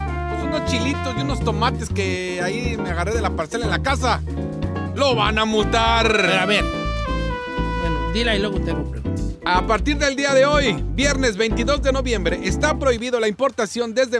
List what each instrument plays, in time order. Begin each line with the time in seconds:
Already playing: fretless electric bass D2, flute G5
0.06 clean electric guitar C4 E4 A4, trumpet F4, flute F5
0.17 muted clean electric guitar stroke
0.31 clean electric guitar C4 E4 A4
0.41 tine electric piano D3 F3 G3 C4 A4, trumpet E4
0.45 flute E5
0.56 muted fretless electric bass stroke, muted clean electric guitar stroke
0.66 fretless electric bass F2, clean electric guitar F3 C4 E4 A4
0.80 tine electric piano D3 G3 C4 F4 A4, muted clean electric guitar stroke
0.91 tine electric piano F4 G4, trumpet F4, flute F5, muted clean electric guitar stroke
1.15 fretless electric bass C3, tine electric piano D3 G3 C4 F4 A4, clean electric guitar F3 C4 E4 A4
1.29 fretless electric bass A#1, muted clean electric guitar stroke
1.40 fretless electric bass D#2, tine electric piano D#3 G#3 C#4 F#4 A#4, muted clean electric guitar stroke
1.53 clean electric guitar C#4 F4 A#4
1.64 clean electric guitar F#3 C#4 F4 A#4
1.78 tine electric piano F#4 A#4, muted clean electric guitar stroke
1.89 fretless electric bass F#2, muted clean electric guitar stroke
2.03 clean electric guitar C#4 F4 A#4
2.14 muted clean electric guitar stroke
2.28 clean electric guitar C#4 F4 A#4
2.40 tine electric piano D#3 G#3 C#4 F#4 A#4
2.52 muted clean electric guitar stroke
2.64 fretless electric bass D#2, clean electric guitar F#3 C#4 F4 A#4
2.77 tine electric piano D#3 G#3 C#4 F#4 A#4, muted fretless electric bass stroke, muted clean electric guitar stroke
2.88 fretless electric bass D#2, tine electric piano F#4 C#5, muted clean electric guitar stroke
3.13 fretless electric bass D#2, tine electric piano D#3 G#3 C#4 F#4 A#4, clean electric guitar F#3 C#4 F4 A#4
3.27 muted clean electric guitar stroke
3.38 tine electric piano F#4 A#4, muted clean electric guitar stroke
3.52 clean electric guitar C#4 F4 A#4
3.62 fretless electric bass D#2, tine electric piano D#3 G#3 C#4 F#4 C5, clean electric guitar F#3 C#4 F4 A#4
3.78 tine electric piano F#4 C5
3.88 fretless electric bass D#2, muted clean electric guitar stroke
4.00 clean electric guitar C#4 F4 A#4
4.12 muted clean electric guitar stroke
4.27 clean electric guitar C#4 F4 A#4
4.37 tine electric piano D#3 G#3 C#4 F#4 C5 C#5
4.51 muted fretless electric bass stroke, muted clean electric guitar stroke
4.62 fretless electric bass F#2, clean electric guitar F#3 C#4 F4 A#4, tine electric piano C#5
4.75 tine electric piano D#3 G#3 C#4 F#4 C#5, muted clean electric guitar stroke
4.87 tine electric piano F#4 C#5 D#5, muted clean electric guitar stroke
5.10 fretless electric bass C3, tine electric piano D#3 G#3 C#4 F#4 A#4 F#5, clean electric guitar F#3 C#4 F4 A#4
5.25 fretless electric bass C#2, muted clean electric guitar stroke
5.35 tine electric piano F#4 C5 G#5, muted clean electric guitar stroke
5.50 clean electric guitar C#4 F4 A#4, muted fretless electric bass stroke
5.59 fretless electric bass A1, tine electric piano E3 A3 D4 G4 B4, clean electric guitar G3 C4 E4 B4, trumpet G4, flute G5
5.75 muted clean electric guitar stroke
5.86 fretless electric bass C2, muted clean electric guitar stroke
6.00 clean electric guitar C4 E4 B4
6.07 trumpet E5, flute E6, muted clean electric guitar stroke
6.23 clean electric guitar C4 E4 B4
6.33 tine electric piano E3 A3 D4 G4 B4
6.48 muted clean electric guitar stroke
6.55 fretless electric bass A1, clean electric guitar G3 E4, trumpet D5, flute D6
6.60 clean electric guitar C4 B4
6.73 tine electric piano E3 A3 D4 G4 C5, muted clean electric guitar stroke
6.84 fretless electric bass A1, tine electric piano G4 B4
7.05 fretless electric bass A1, tine electric piano E3 A3 D4 G4 B4, clean electric guitar G3 C4 E4 B4, trumpet C5, flute C6
7.21 muted clean electric guitar stroke
7.30 trumpet B4, flute B5, muted clean electric guitar stroke
7.46 clean electric guitar C4 E4 B4
7.57 fretless electric bass A1, tine electric piano E3 A3 D4 G4 B4, clean electric guitar G3 C4 E4
7.71 tine electric piano G4 A4, muted clean electric guitar stroke
7.82 fretless electric bass A1, muted clean electric guitar stroke
7.95 clean electric guitar C4 E4 B4
8.06 muted clean electric guitar stroke
8.19 clean electric guitar C4 E4 B4
8.32 tine electric piano E3 A3 D4 G4 B4
8.45 muted clean electric guitar stroke, muted fretless electric bass stroke
8.55 fretless electric bass C2, clean electric guitar G3 C4 E4 B4
8.69 tine electric piano E3 A3 D4 G4 B4, muted clean electric guitar stroke
8.80 tine electric piano G4 B4, muted clean electric guitar stroke
9.04 fretless electric bass F#2, tine electric piano E3 A3 D4 G4 B4, clean electric guitar G3 C4 E4 B4
9.18 fretless electric bass G1, muted clean electric guitar stroke
9.29 tine electric piano G4 B4, muted clean electric guitar stroke
9.42 clean electric guitar C4 E4 B4, muted fretless electric bass stroke
9.54 fretless electric bass G1, tine electric piano D3 G3 C4 F4 A4, clean electric guitar F3 A#3 D4 A4
9.68 tine electric piano F4 C5, muted clean electric guitar stroke
9.79 fretless electric bass A#1, muted clean electric guitar stroke
9.93 clean electric guitar A#3 D4 A4
10.05 muted clean electric guitar stroke
10.18 clean electric guitar A#3 D4 A4
10.28 tine electric piano D3 G3 C4 F4 C5
10.42 muted clean electric guitar stroke
10.53 fretless electric bass G1, clean electric guitar F3 A#3 D4 A4
10.65 tine electric piano D3 G3 C4 F4 A4, muted fretless electric bass stroke, muted clean electric guitar stroke
10.78 fretless electric bass G1, tine electric piano F4 G4, muted clean electric guitar stroke
11.01 fretless electric bass G1, tine electric piano D3 G3 C4 F4 A4, clean electric guitar F3 A#3 D4 A4
11.16 muted clean electric guitar stroke
11.27 tine electric piano F4 A4, muted clean electric guitar stroke
11.40 clean electric guitar A#3 D4 A4
11.50 fretless electric bass A1, clean electric guitar E3 A3 C#4 G4, tine electric piano G3 B3 C#4 E4 A4
11.64 tine electric piano E4 A4, muted clean electric guitar stroke
11.76 fretless electric bass A1, muted clean electric guitar stroke
11.89 clean electric guitar A3 C#4 G4
12.00 muted clean electric guitar stroke
12.14 clean electric guitar A3 C#4 G4
12.26 tine electric piano G3 B3 C#4 E4 A4
12.38 muted clean electric guitar stroke, muted fretless electric bass stroke
12.49 fretless electric bass C#2, clean electric guitar E3 A3 C#4 G4
12.62 tine electric piano G3 B3 C#4 E4 G4, muted clean electric guitar stroke
12.74 tine electric piano E4 B4, muted clean electric guitar stroke